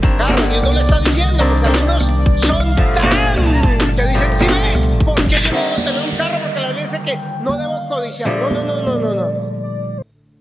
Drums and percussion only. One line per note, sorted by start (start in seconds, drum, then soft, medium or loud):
0.03 kick loud
0.03 closed hi-hat medium
0.21 closed hi-hat medium
0.29 cross-stick soft
0.29 high conga medium
0.38 snare loud
0.38 closed hi-hat medium
0.55 closed hi-hat medium
0.63 cross-stick soft
0.63 high conga medium
0.72 closed hi-hat medium
0.89 kick loud
0.89 closed hi-hat medium
0.98 closed hi-hat soft
1.06 snare loud
1.06 closed hi-hat medium
1.15 cross-stick soft
1.23 open hi-hat medium
1.40 closed hi-hat medium
1.58 closed hi-hat medium
1.66 cross-stick soft
1.75 snare loud
1.75 closed hi-hat medium
1.92 closed hi-hat medium
2.00 cross-stick soft
2.00 high conga medium
2.09 closed hi-hat medium
2.26 kick loud
2.26 closed hi-hat medium
2.35 closed hi-hat soft
2.43 snare loud
2.43 closed hi-hat medium
2.52 kick medium
2.60 cross-stick medium
2.60 open hi-hat medium
2.77 kick loud
2.77 closed hi-hat loud
2.94 closed hi-hat medium
3.03 cross-stick soft
3.03 high conga medium
3.12 snare loud
3.12 closed hi-hat loud
3.29 closed hi-hat medium
3.37 cross-stick soft
3.37 high conga medium
3.46 closed hi-hat medium
3.63 kick loud
3.63 closed hi-hat medium
3.72 closed hi-hat soft
3.80 snare loud
3.80 closed hi-hat loud
3.89 cross-stick soft
3.98 open hi-hat medium
4.15 closed hi-hat loud
4.32 closed hi-hat medium
4.40 cross-stick soft
4.40 high conga medium
4.49 snare loud
4.49 closed hi-hat loud
4.66 closed hi-hat medium
4.75 cross-stick soft
4.75 high conga medium
4.83 closed hi-hat loud
5.00 kick loud
5.00 closed hi-hat medium
5.09 closed hi-hat soft
5.17 snare loud
5.17 closed hi-hat loud
5.26 kick medium
5.35 clap medium
5.35 open hi-hat medium
5.43 clap loud
5.78 high conga medium
6.12 high conga medium
7.49 high conga medium
8.51 high conga medium
8.86 high conga medium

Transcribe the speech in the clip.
carro. Dios no le está diciendo, porque algunos son tan que dicen, si ve, ¿por qué yo no debo tener un carro? Porque la Biblia dice que no debo codiciar. No, no, no, no, no, no, no.